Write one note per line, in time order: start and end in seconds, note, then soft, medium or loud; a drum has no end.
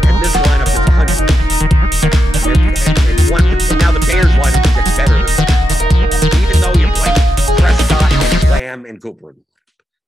0.00 0.15 F3 medium
0.00 8.41 D#4 medium
0.00 1.73 A#4 medium
0.00 0.18 A#4 loud
0.00 kick loud
0.00 closed hi-hat medium
0.14 0.20 D#1 medium
0.14 0.17 A#3 loud
0.24 0.30 D#1 loud
0.24 open hi-hat loud
0.34 0.41 D#1 medium
0.34 0.38 F3 medium
0.34 0.54 F#4 loud
0.34 snare soft
0.45 0.49 A#3 medium
0.45 kick loud
0.45 snare loud
0.45 closed hi-hat medium
0.55 0.62 F1 medium
0.66 0.72 F1 loud
0.66 0.68 D#3 medium
0.66 1.25 C#4 loud
0.66 open hi-hat loud
0.76 0.83 F1 medium
0.76 0.96 F4 loud
0.76 closed hi-hat medium
0.87 0.99 F3 medium
0.87 kick loud
0.87 closed hi-hat medium
0.97 1.04 A#1 medium
0.97 1.01 A#3 loud
1.08 1.14 F#1 loud
1.08 1.14 F3 medium
1.08 open hi-hat loud
1.18 1.25 F#1 loud
1.18 1.28 D#4 medium
1.18 closed hi-hat medium
1.29 1.31 F3 loud
1.29 kick loud
1.29 snare loud
1.29 closed hi-hat medium
1.39 1.46 D#1 medium
1.39 1.42 D#3 medium
1.39 1.54 D#4 loud
1.50 1.56 D#1 medium
1.50 open hi-hat loud
1.60 1.67 D#1 loud
1.60 1.66 D#3 medium
1.60 closed hi-hat medium
1.71 1.83 D#3 medium
1.71 1.86 D#4 loud
1.71 8.44 D#5 medium
1.71 kick loud
1.71 closed hi-hat medium
1.81 1.88 D#1 medium
1.81 1.85 A#3 loud
1.92 1.98 D#1 loud
1.92 open hi-hat loud
2.02 2.09 D#1 medium
2.02 2.08 D#3 loud
2.02 2.20 A#3 medium
2.02 2.22 A#3 loud
2.02 closed hi-hat medium
2.13 2.19 D#3 medium
2.13 kick loud
2.13 snare loud
2.13 closed hi-hat medium
2.23 2.30 D#1 medium
2.34 2.40 D#1 loud
2.34 2.38 D#3 medium
2.34 2.52 C#4 loud
2.34 open hi-hat loud
2.44 2.50 D#1 medium
2.44 2.64 D#4 loud
2.44 closed hi-hat medium
2.55 2.67 F3 medium
2.55 kick loud
2.55 closed hi-hat medium
2.65 2.71 D#1 medium
2.65 2.69 A#3 loud
2.76 2.82 D#1 loud
2.76 open hi-hat loud
2.86 2.92 D#1 loud
2.86 2.92 D#3 loud
2.86 2.96 D#4 medium
2.86 closed hi-hat medium
2.97 3.01 A#3 medium
2.97 kick loud
2.97 snare loud
2.97 closed hi-hat medium
3.07 3.13 D#1 medium
3.07 3.22 F4 medium
3.18 3.24 D#2 medium
3.18 3.22 D#3 medium
3.18 open hi-hat loud
3.28 3.34 D#1 loud
3.28 closed hi-hat medium
3.39 3.51 F3 medium
3.39 3.54 F#4 loud
3.39 kick loud
3.39 closed hi-hat medium
3.49 3.55 D#1 medium
3.49 3.53 A#3 loud
3.60 3.66 D#1 loud
3.60 open hi-hat loud
3.70 3.76 D#1 medium
3.70 3.74 F3 medium
3.70 3.77 A#3 medium
3.70 3.90 D#4 loud
3.70 closed hi-hat medium
3.81 3.87 A#3 medium
3.81 3.85 A#3 medium
3.81 kick loud
3.81 snare loud
3.81 closed hi-hat medium
3.91 3.97 F1 medium
4.02 4.08 F1 medium
4.02 4.04 D#3 medium
4.02 open hi-hat loud
4.12 4.18 F1 medium
4.12 4.32 F#4 loud
4.12 closed hi-hat medium
4.23 4.35 F3 medium
4.23 kick loud
4.23 closed hi-hat medium
4.33 4.39 A#1 medium
4.33 4.37 A#3 loud
4.44 4.50 A#1 loud
4.44 open hi-hat loud
4.54 4.60 A#1 medium
4.54 4.58 C#3 medium
4.54 4.64 F#4 medium
4.54 closed hi-hat medium
4.65 4.68 D#3 medium
4.65 kick loud
4.65 snare loud
4.65 closed hi-hat medium
4.75 4.81 D#1 medium
4.75 4.90 G#4 loud
4.86 4.92 D#1 loud
4.86 4.89 F#3 medium
4.86 open hi-hat loud
4.96 5.02 D#1 loud
4.96 closed hi-hat medium
5.07 5.19 D#3 medium
5.07 5.21 A#4 loud
5.07 kick loud
5.07 closed hi-hat medium
5.17 5.23 D#1 medium
5.17 5.21 A#3 loud
5.27 5.34 D#1 loud
5.27 open hi-hat loud
5.38 5.44 D#1 loud
5.38 5.44 D#3 loud
5.38 5.56 A#3 loud
5.38 5.58 F#4 loud
5.38 closed hi-hat medium
5.49 5.54 D#3 medium
5.49 kick loud
5.49 snare loud
5.49 closed hi-hat medium
5.59 5.65 D#1 medium
5.69 5.76 D#1 loud
5.69 5.73 D#3 medium
5.69 5.76 G#3 loud
5.69 open hi-hat loud
5.80 5.86 D#1 medium
5.80 5.87 G#3 medium
5.80 6.00 A#4 loud
5.80 closed hi-hat medium
5.90 6.02 F3 medium
5.90 kick loud
5.90 closed hi-hat medium
6.01 6.07 D#1 medium
6.01 6.05 A#3 loud
6.01 6.19 A#3 medium
6.11 6.18 D#1 loud
6.11 open hi-hat medium
6.22 6.28 D#1 medium
6.22 6.28 D#3 loud
6.22 6.32 A#4 medium
6.22 closed hi-hat medium
6.32 6.36 A#3 medium
6.32 kick loud
6.32 snare loud
6.32 closed hi-hat medium
6.43 6.49 D#1 medium
6.43 6.58 A#4 loud
6.53 6.60 D#2 loud
6.53 6.57 D#3 medium
6.53 open hi-hat loud
6.64 6.70 D#1 loud
6.64 closed hi-hat medium
6.74 6.86 F3 medium
6.74 6.89 G#4 loud
6.74 kick loud
6.74 closed hi-hat medium
6.85 6.91 D#1 medium
6.85 6.89 A#3 loud
6.95 7.02 D#1 loud
6.95 open hi-hat loud
7.06 7.12 D#1 medium
7.06 7.10 F3 medium
7.06 7.26 F4 loud
7.06 snare soft
7.06 closed hi-hat medium
7.16 7.20 A#3 medium
7.16 kick loud
7.16 snare loud
7.16 closed hi-hat medium
7.27 7.33 F1 medium
7.37 7.43 F1 loud
7.37 7.40 D#3 medium
7.37 7.96 C#4 loud
7.37 open hi-hat loud
7.48 7.54 F1 medium
7.48 7.68 G#4 loud
7.48 closed hi-hat medium
7.58 7.70 F3 medium
7.58 kick loud
7.58 snare medium
7.58 closed hi-hat medium
7.58 reverse cymbal medium
7.69 7.75 A#1 medium
7.69 7.73 A#3 loud
7.69 snare medium
7.79 7.85 A#1 loud
7.79 7.82 D#4 loud
7.79 snare medium
7.79 open hi-hat loud
7.90 7.96 A#1 loud
7.90 7.94 D#3 loud
7.90 8.00 F#4 medium
7.90 snare medium
7.90 closed hi-hat medium
8.00 8.06 F#3 medium
8.00 kick loud
8.00 snare medium
8.00 closed hi-hat medium
8.11 8.17 D#1 medium
8.11 8.23 C#3 loud
8.11 8.26 D#4 loud
8.11 snare medium
8.21 8.27 D#1 loud
8.21 8.24 D#3 medium
8.21 snare loud
8.21 open hi-hat loud
8.32 8.38 D#1 loud
8.32 8.38 F3 loud
8.32 snare medium
8.32 closed hi-hat medium
8.42 8.54 D#3 medium
8.42 8.57 D#4 loud
8.42 8.60 D#4 medium
8.42 8.60 A#4 medium
8.42 kick loud
8.42 closed hi-hat medium
8.42 ride medium
8.53 8.59 D#1 medium
8.53 8.57 A#3 loud